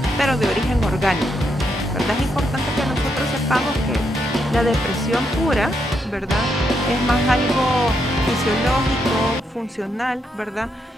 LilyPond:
<<
  \new Staff \with { instrumentName = "Lead electric guitar" } { \time 4/4 \key g \minor \tempo 4 = 153 r1 | r1 | r1 | r1 |
<c' c''>4. r8 <d' d''>4 <f' f''>8 <g' g''>8 | <f' f''>4 <ees' ees''>8 <d' d''>8 <c' c''>4. r8 | }
  \new Staff \with { instrumentName = "Distorted electric guitar" } { \clef bass \time 4/4 \key g \minor r1 | r1 | r1 | r1 |
<g, d g bes d'>4. <g, d g bes d'>2~ <g, d g bes d'>8 | <f, c f a c'>4. <f, c f a c'>2~ <f, c f a c'>8 | }
  \new Staff \with { instrumentName = "Distorted electric guitar" } { \clef bass \time 4/4 \key g \minor <g, d g>8 <g, d>8 <g, d g>8 <g, d>8 <g, d>8 <g, d g>8 <g, d>8 <g, d>8 | <g, d g>8 <g, d>8 <g, d g>8 <g, d>8 <g, d>8 <g, d g>8 <g, d>8 <d a d'>8 | <d a d'>8 <d a>8 <d a d'>8 <d a>8 <d a>8 <d a d'>8 <d a>8 <d a>8 | <d a d'>8 <d a>8 <d a d'>8 <d a>8 <d a>8 <d a d'>8 r4 |
<g, d g>8 <g, d g>8 <g, d g>8 <g, d g>8 <g, d g>8 <g, d g>8 <g, d g>8 <g, d g>8 | <f, c f>8 <f, c f>8 <f, c f>8 <f, c f>8 <f, c f>8 <f, c f>8 <f, c f>8 <f, c f>8 | }
  \new Staff \with { instrumentName = "Distorted electric guitar" } { \clef bass \time 4/4 \key g \minor <g, d g>8 <g, d>8 <g, d g>8 <g, d>8 <g, d>8 <g, d g>8 <g, d>8 <g, d>8 | <g, d g>8 <g, d>8 <g, d g>8 <g, d>8 <g, d>8 <g, d g>8 <g, d>8 <d a d'>8 | <d a d'>8 <d a>8 <d a d'>8 <d a>8 <d a>8 <d a d'>8 <d a>8 <d a>8 | <d a d'>8 <d a>8 <d a d'>8 <d a>8 <d a>8 <d a d'>8 r4 |
<g, d g>8 <g, d g>8 <g, d g>8 <g, d g>8 <g, d g>8 <g, d g>8 <g, d g>8 <g, d g>8 | <f, c f>8 <f, c f>8 <f, c f>8 <f, c f>8 <f, c f>8 <f, c f>8 <f, c f>8 <f, c f>8 | }
  \new Staff \with { instrumentName = "Picked electric bass" } { \clef bass \time 4/4 \key g \minor g,,8 g,,8 g,,8 g,,8 g,,8 g,,8 g,,8 d,8 | g,,8 g,,8 g,,8 g,,8 g,,8 g,,8 cis,8 d,8 | d,8 d,8 d,8 d,8 d,8 d,8 d,8 a,8 | d,8 d,8 d,8 d,8 d,8 d,8 r4 |
g,,8 g,,8 g,,4 g,,8 g,,8 g,,8 g,,8 | f,,8 f,,8 f,,8 f,,8 f,,8 f,,8 f,,8 d,8 | }
  \new DrumStaff \with { instrumentName = "Drums" } \drummode { \time 4/4 <hho bd>8 hho8 <hho sn>8 <hho bd>8 <hho bd>8 hho8 <hho sn>8 <hho bd>8 | <hho bd>8 hho8 <hho sn>8 <hho bd>8 <hho bd>8 hho8 <hho sn>8 <hho bd>8 | hho8 hho8 <hho sn>8 <hho bd>8 <hho bd>8 hho8 <hho sn>8 <hho bd>8 | <hho bd>8 hho8 <hho sn>8 <hho bd>8 <hho bd>8 hho8 <cymc bd>4 |
<cymc bd>8. bd16 <hho sn>4 <hho bd>8 bd8 <hho sn>4 | <hho bd>8. bd16 <hho sn>4 <hho bd>8 bd8 <hho sn>4 | }
>>